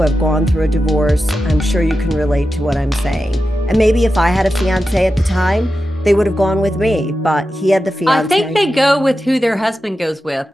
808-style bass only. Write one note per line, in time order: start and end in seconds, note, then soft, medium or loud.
0.00 0.46 G#1 loud
0.48 1.07 G#1 loud
1.09 1.31 G#1 loud
1.29 1.41 B2 medium
1.40 1.49 G#1 loud
1.50 2.09 G#1 loud
2.11 2.43 A#1 loud
2.42 2.71 D2 medium
2.72 2.94 A#1 loud
2.93 3.12 G#1 medium
3.13 3.72 A#1 loud
3.74 4.33 A#1 loud
4.36 4.75 A#1 loud
4.77 4.96 A#1 loud
4.97 5.16 A#1 loud
5.17 6.97 D#2 loud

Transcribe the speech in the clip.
have gone through a divorce, I'm sure you can relate to what I'm saying. And maybe if I had a fiance at the time, they would have gone with me, but he had the fiance. I think they go with who their husband goes with.